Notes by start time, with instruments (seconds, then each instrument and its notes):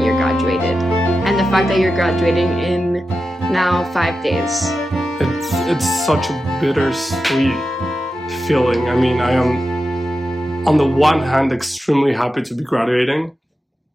Already playing: cello E2, violin C4
0.00 viola C4, violin C5
0.60 cello F2, violin A3 F5, viola F4
0.90 viola A4, violin A5
1.06 viola F4, violin F5
1.20 cello C2, violin A#3 A#5, viola A#4
1.52 viola G4, violin G5
1.68 viola E4, violin E5
1.83 cello F2, violin A3 F5, viola F4
3.09 cello F2, viola C4, violin A4 F5
3.41 cello F2, viola C4, violin A4 A5
3.57 violin F5
3.71 cello F2, viola C4, violin A4 A5
4.01 cello F2, viola C4, violin A4 G5
4.31 cello F2, viola D4, violin A#4 F5
4.61 cello F2, viola D4, violin A#4 E5
4.78 violin D5
4.91 cello F2, viola D4, violin A#4
5.21 cello F2, viola D4, violin A#4
5.51 cello F2, viola C4, violin A4 F5
5.81 cello F2, viola C4, violin A4 A5
5.99 violin F5
6.13 cello F2, viola C4, violin A4 A#5
6.44 cello F2, viola C4, violin A4 A5
6.77 cello F2, viola E4, violin A#4 G5
7.10 cello F2, viola E4, violin A#4 F5
7.30 violin E5
7.44 cello F2, viola E4, violin A#4 C5
7.80 cello F2, viola E4, violin A#4
8.16 cello F2, viola F4, violin A4